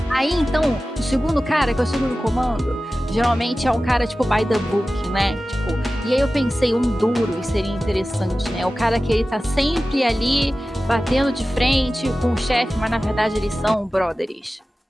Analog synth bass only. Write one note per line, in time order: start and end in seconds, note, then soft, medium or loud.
0.00 0.13 F#1 loud
0.31 0.46 F#1 medium
0.47 0.62 F#1 medium
0.64 0.78 F#1 loud
0.96 1.11 F#1 medium
1.12 1.27 F#1 medium
1.29 1.44 E1 loud
1.61 1.76 E1 medium
1.78 1.92 E2 medium
1.94 2.09 E1 loud
2.27 2.41 E1 loud
2.43 2.58 E1 medium
2.59 2.74 B1 loud
2.92 3.07 E1 medium
3.08 3.23 E1 medium
3.24 3.39 E2 loud
3.57 3.72 E1 loud
3.73 3.88 E2 medium
3.90 4.04 G#1 loud
4.22 4.37 G#1 loud
4.39 4.53 G#1 medium
4.55 4.70 F#1 loud
4.87 5.02 G#1 loud
5.04 5.19 G#1 medium
5.20 5.35 G#1 loud
5.53 5.67 G#1 medium
5.69 5.84 G#1 medium
5.86 6.00 G#1 loud
6.18 6.33 G#1 loud
6.34 6.49 G#1 medium
6.51 6.65 G#1 loud
6.83 6.98 G#1 loud
7.00 7.14 G#2 medium
7.16 7.31 G#1 loud
7.48 7.63 G#1 loud
7.65 7.80 G#1 medium
7.81 7.96 D#2 loud
8.14 8.28 G#2 loud
8.30 8.45 G#1 medium
8.46 8.61 G#1 loud
8.79 8.94 G#1 loud
8.95 9.10 F#1 medium
9.11 9.26 F#1 loud
9.44 9.59 F#1 loud
9.61 9.75 F#1 medium
9.77 9.92 E1 loud
10.09 10.24 F#1 loud
10.26 10.41 F#1 medium
10.42 10.57 F#1 loud
10.75 10.89 F#1 medium
10.91 11.06 F#1 medium
11.07 11.22 F#1 loud
11.40 11.55 F#1 loud
11.56 11.71 F#1 medium
11.72 11.87 E1 loud
12.05 12.20 E1 loud
12.21 12.36 E2 medium
12.38 12.52 E1 loud
12.70 12.85 E1 loud
12.87 13.01 E1 medium
13.03 13.18 B1 loud
13.35 13.50 E1 medium
13.52 13.66 E1 medium
13.68 13.74 E2 loud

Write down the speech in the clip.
Aí, então, o segundo cara, que é o segundo comando, geralmente é um cara, tipo, by the book, né? Tipo, e aí eu pensei, um duro, e seria interessante, né? O cara que ele tá sempre ali, batendo de frente com o chefe, mas na verdade eles são brothers.